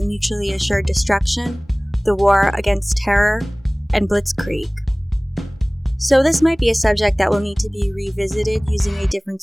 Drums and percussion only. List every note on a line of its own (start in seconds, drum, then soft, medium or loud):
0.00 closed hi-hat medium
0.25 closed hi-hat medium
0.49 snare soft
0.61 high tom medium
0.73 mid tom medium
0.85 floor tom medium
0.97 kick medium
0.97 closed hi-hat medium
1.21 kick medium
1.21 closed hi-hat soft
1.45 snare loud
1.45 closed hi-hat medium
1.69 kick medium
1.69 closed hi-hat medium
1.94 kick loud
1.94 closed hi-hat medium
2.19 closed hi-hat medium
2.43 snare loud
2.43 closed hi-hat medium
2.67 kick medium
2.67 closed hi-hat medium
2.92 kick loud
2.92 closed hi-hat medium
3.16 kick medium
3.16 closed hi-hat medium
3.40 snare loud
3.40 closed hi-hat medium
3.65 kick medium
3.65 closed hi-hat medium
3.90 kick loud
3.90 closed hi-hat medium
4.14 closed hi-hat medium
4.38 snare loud
4.38 closed hi-hat medium
4.63 closed hi-hat medium
4.88 kick loud
4.88 closed hi-hat medium
5.12 kick medium
5.12 closed hi-hat soft
5.37 snare loud
5.37 closed hi-hat medium
5.61 kick medium
5.61 closed hi-hat medium
5.86 kick loud
5.86 closed hi-hat medium
6.10 closed hi-hat medium
6.34 snare loud
6.34 closed hi-hat medium
6.59 kick medium
6.59 closed hi-hat medium
6.84 kick medium
6.84 closed hi-hat medium
7.08 kick medium
7.08 closed hi-hat soft
7.32 snare loud
7.32 closed hi-hat medium
7.56 kick medium
7.56 closed hi-hat medium
7.82 kick loud
7.82 closed hi-hat medium
8.06 closed hi-hat medium
8.31 snare soft
8.43 high tom medium
8.55 mid tom medium
8.68 floor tom medium
8.80 kick loud
8.80 crash medium
9.04 kick medium
9.04 ride soft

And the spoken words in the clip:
mutually assured destruction, the war against terror, and blitzkrieg. So, this might be a subject that will need to be revisited using a different